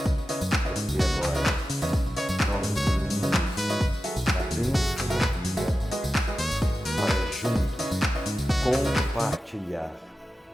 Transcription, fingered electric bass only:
X:1
M:4/4
L:1/16
Q:1/4=128
K:C#m
V:1 name="Fingered electric bass" clef=bass
C,, z2 F,, z2 G,, C,,3 C,,3 z C, E,, | z B,,, z F,, z2 G,, C,,3 G,, C, z2 G,,2 | F,,, z2 B,,, z2 D,, F,,,3 F,,,3 z F,, A,,, | z G,,, z C,, z2 D,, G,,,3 D,, G,, z4 |
C,, z2 F,, z2 G,, C,,3 C,,3 z C, E,, |]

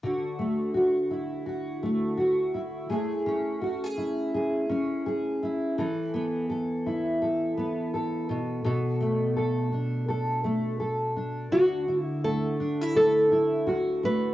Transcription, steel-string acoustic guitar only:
X:1
M:4/4
L:1/16
Q:"Swing 16ths" 1/4=84
K:Dlyd
V:1 name="Steel-string acoustic guitar"
[D,F]2 A,2 F2 E2 F2 A,2 F2 E2 | [A,G]2 C2 F G E2 G2 C2 G2 E2 | [E,A]2 B,2 A2 E2 A2 B,2 A2 B,,2 | [B,,A]2 A,2 A2 D2 A2 A,2 A2 D2 |
[D,F]2 E2 A,2 D E A,2 E2 F2 A,2 |]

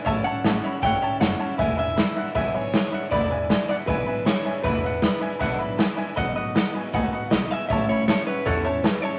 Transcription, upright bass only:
X:1
M:4/4
L:1/8
Q:1/4=157
K:Emix
V:1 name="Upright bass" clef=bass
A,,, z A,,, z =G,,, z F,,, z | E,,,3 z B,,,3 z | E,,,3 z B,,,3 z | E,,,3 z B,,,3 z |
B,,,3 z C,, z B,,, z | A,,,3 z E,,3 z |]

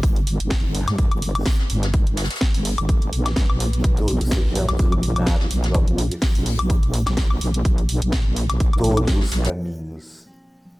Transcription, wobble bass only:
X:1
M:4/4
L:1/16
Q:"Swing 16ths" 1/4=126
K:Gm
V:1 name="Wobble bass" clef=bass
G,,,3 G,,,2 G,,,2 G,, G,, G,,,3 z2 G,,,2- | G,,, G,,,2 z2 G,,,2 G,,,3 B,,,2 G,, B,,,3 | B,,,3 B,,,2 B,,,2 B,,, B,,, B,,,3 z2 B,,,2- | B,,, B,,,2 z2 B,,,2 B,,,4 B,,,3 B,,,2 |
B,,,3 B,,,2 B,,,2 B,,, B,,, B,,,3 z2 B,,,2 |]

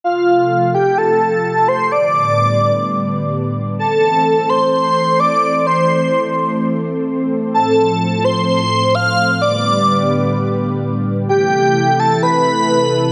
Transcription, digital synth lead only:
X:1
M:4/4
L:1/8
Q:1/4=128
K:Am
V:1 name="Digital synth lead"
F3 G A3 c | d6 z2 | A3 c c2 d2 | c4 z4 |
A3 c c2 f2 | d4 z4 | G3 A B4 |]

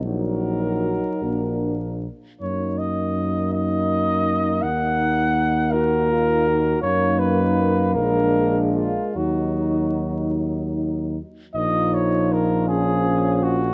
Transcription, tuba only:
X:1
M:6/8
L:1/8
Q:3/8=52
K:Ebm
V:1 name="Tuba" clef=bass
B,,,3 B,,,2 z | G,,6 | E,,6 | G,,3 B,,,3 |
E,,4- E,, z | [K:Bbm] B,,,6 |]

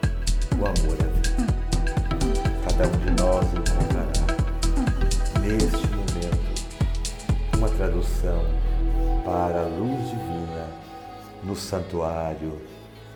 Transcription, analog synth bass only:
X:1
M:4/4
L:1/16
Q:"Swing 16ths" 1/4=124
K:Em
V:1 name="Analog synth bass" clef=bass
z2 E,,, z3 E,,, z2 E,,, E,,, z3 E,,, z | z2 E,,, z3 E,,, z2 E,,, E,,, z3 E,,, z | z2 E,,, z3 E,,, z2 E,,, E,,, z3 E,,, z | z12 z2 E,,,2- |
E,,,12 z4 | z16 |]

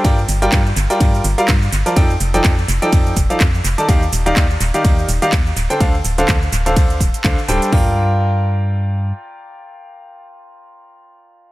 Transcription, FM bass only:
X:1
M:4/4
L:1/8
Q:"Swing 16ths" 1/4=125
K:Gm
V:1 name="FM bass" clef=bass
G,, G,,, G,, G,,, G,, G,,, G,, G,,, | F,, F,,, F,, F,,, F,, F,,, F,, F,,, | E,, E,,, E,, E,,, E,, E,,, E,, D,,, | D,, D,,, D,, D,,, D,, D,,, D,, D,,, |
G,,6 z2 | z8 |]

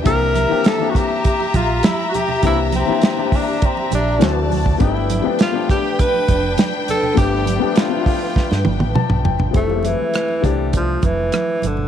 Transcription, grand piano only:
X:1
M:4/4
L:1/16
Q:1/4=101
K:F
V:1 name="Grand piano"
[E,B,CDG]3 [E,B,CDG]2 [E,B,CDG]6- [E,B,CDG] z4 | [E,B,CDG]3 [E,B,CDE]2 [E,B,CDG]6- [E,B,CDG] [E,A,CD^F]3 z | [F,A,=B,DG]3 [F,A,B,DG]2 [F,A,B,DG]6- [F,A,B,DG] z4 | [F,A,=B,DG]3 [F,A,B,DG]2 [F,A,B,DEF]6- [F,A,B,DEF] a2 g2 |
[F,G,A,CE] [E,G,_A,=A,CE]4 z [E,G,A,CD]6- [E,G,A,CD] z3 |]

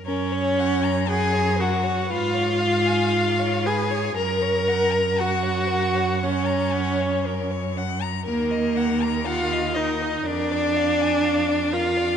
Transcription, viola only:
X:1
M:4/4
L:1/8
Q:1/4=59
K:F#
V:1 name="Viola"
C2 G F E3 G | A2 F2 C3 z | A,2 E D =D3 E |]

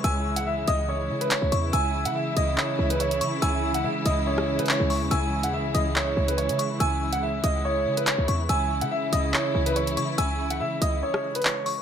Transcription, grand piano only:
X:1
M:4/4
L:1/16
Q:1/4=142
K:C#m
V:1 name="Grand piano"
g3 f e2 d2 c3 B c2 z2 | g3 f e2 d2 c3 B c2 z2 | g3 f e2 d2 c3 B c2 z2 | g3 f e2 d2 c3 B c2 z2 |
g3 f e2 d2 c3 B c2 z2 | g3 f e2 d2 c3 B c2 z2 | g3 f e2 d2 c3 B c2 z2 |]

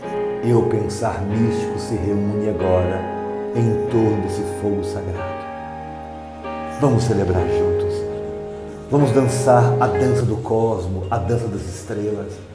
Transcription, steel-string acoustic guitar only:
X:1
M:4/4
L:1/8
Q:"Swing 16ths" 1/4=94
K:Db
V:1 name="Steel-string acoustic guitar" clef=bass
[D,F,A,CA]4 [D,F,A,CA]4 | [D,F,A,CA]3 [A,CA] [D,F,A,CA]4 | [E,B,D=G]4 [E,B,DG]3 [A,,E,_G,A,CA]- | [A,,E,G,A,CA]4 [A,,E,G,A,CA]4 |]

